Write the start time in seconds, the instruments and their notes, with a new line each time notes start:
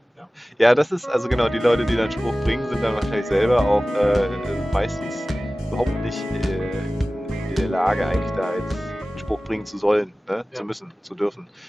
1.03 tenor saxophone C#4
1.31 fingered electric bass C#2, french horn section C#3 E3 B3 D#5, grand piano C#3 E3 B3 D#4, tenor saxophone D#4, clean electric guitar E4 B4 D#5, kick, closed hi-hat
1.59 clean electric guitar E4 B4 D#5, open hi-hat, muted conga
1.75 fingered electric bass C#2, clean electric guitar E4 B4 D#5
1.88 fingered electric bass B1, tenor saxophone E4, kick, snare, clap, closed hi-hat, high conga
2.04 clean electric guitar E4 B4 D#5
2.17 fingered electric bass C#2, clean electric guitar E4 B4 D#5, tenor saxophone G#4, open hi-hat
2.34 muted clean electric guitar stroke
2.45 muted clean electric guitar stroke, kick, closed hi-hat, low conga
2.61 muted clean electric guitar stroke
2.74 fingered electric bass C#2, clean electric guitar E4 B4 D#5, open hi-hat, muted conga
2.88 clean electric guitar E4 B4 E5
3.02 fingered electric bass C#3, muted clean electric guitar stroke, kick, snare, clap, closed hi-hat, high conga
3.16 clean electric guitar E4 B4 D#5
3.30 fingered electric bass C#2, tenor saxophone C#4, clean electric guitar E4 B4 D#5, open hi-hat
3.46 fingered electric bass B1, muted clean electric guitar stroke, high conga
3.57 fingered electric bass C#2, grand piano C#3 E3 B3 D#5, french horn section C#4, clean electric guitar E4 B4 D#5, kick, closed hi-hat, muted conga
3.61 tenor saxophone D#4
3.87 clean electric guitar E4 B4 D#5, open hi-hat, muted conga
4.02 fingered electric bass C#2, clean electric guitar E4 B4 D#5
4.15 fingered electric bass B1, tenor saxophone F#4, kick, snare, clap, closed hi-hat, high conga
4.30 clean electric guitar E4 B4 D#5
4.43 fingered electric bass F#1, clean electric guitar E4 B4 D#5, tenor saxophone E4, open hi-hat
4.59 muted clean electric guitar stroke, low conga
4.73 fingered electric bass G#1, muted clean electric guitar stroke, kick, closed hi-hat
4.87 muted clean electric guitar stroke
5.00 clean electric guitar E4 B4 D#5, open hi-hat, muted conga, low conga
5.16 clean electric guitar E4 B4 E5
5.28 fingered electric bass C#2, clean electric guitar E4 B4 D#5, kick, snare, clap, closed hi-hat, high conga
5.44 muted clean electric guitar stroke
5.58 fingered electric bass G#1, muted clean electric guitar stroke, open hi-hat
5.73 clean electric guitar E4 B4 D#5, high conga
5.85 fingered electric bass A1, grand piano C#3 G#3 A3 D#4, french horn section C#4 E4 G#4, clean electric guitar E4 G#4 C#5, kick, closed hi-hat
5.95 grand piano E4
6.14 clean electric guitar E4 G#4 C#5, open hi-hat, muted conga
6.31 fingered electric bass A1, clean electric guitar E4 G#4 C#5
6.43 fingered electric bass G#1, muted clean electric guitar stroke, kick, snare, clap, closed hi-hat, high conga
6.59 clean electric guitar E4 G#4 C#5
6.72 fingered electric bass A1, clean electric guitar E4 G#4 C#5, open hi-hat
6.89 muted clean electric guitar stroke
7.00 muted clean electric guitar stroke, kick, closed hi-hat, low conga
7.17 muted clean electric guitar stroke
7.28 fingered electric bass A1, clean electric guitar E4 G#4 C#5, open hi-hat, muted conga
7.45 clean electric guitar E4 G#4 D#5
7.57 fingered electric bass A2, muted clean electric guitar stroke, kick, snare, clap, closed hi-hat, high conga
7.72 clean electric guitar E4 G#4 C#5
7.86 fingered electric bass B1, tenor saxophone C#4, clean electric guitar E4 G#4 C#5, open hi-hat
8.00 fingered electric bass G#1, muted clean electric guitar stroke, high conga
8.13 fingered electric bass A1, grand piano C#3 G#3 A3 E4, clean electric guitar E4 G#4 C#5, kick, closed hi-hat
8.42 clean electric guitar E4 G#4 C#5, open hi-hat, muted conga
8.57 fingered electric bass A1, clean electric guitar E4 G#4 C#5
8.71 fingered electric bass G#1, tenor saxophone D#4, muted clean electric guitar stroke, kick, snare, clap, closed hi-hat, high conga
8.88 clean electric guitar E4 G#4 C#5
9.00 fingered electric bass F#1, tenor saxophone C#4, clean electric guitar E4 G#4 C#5, open hi-hat
9.15 muted clean electric guitar stroke, low conga
9.28 muted clean electric guitar stroke, kick, high tom
9.44 fingered electric bass G#1, muted clean electric guitar stroke
9.55 fingered electric bass B1, grand piano C#3 G#3 A3 F#4, clean electric guitar E4 G#4 C#5, mid tom, muted conga, low conga
9.72 fingered electric bass A1, clean electric guitar E4 G#4 D#5
9.85 muted clean electric guitar stroke, kick, mid tom, high conga
9.99 fingered electric bass A1, clean electric guitar E4 G#4 C#5, mid tom
10.13 clean electric guitar E4 G#4 C#5, floor tom
10.28 fingered electric bass B1, muted clean electric guitar stroke, floor tom, high conga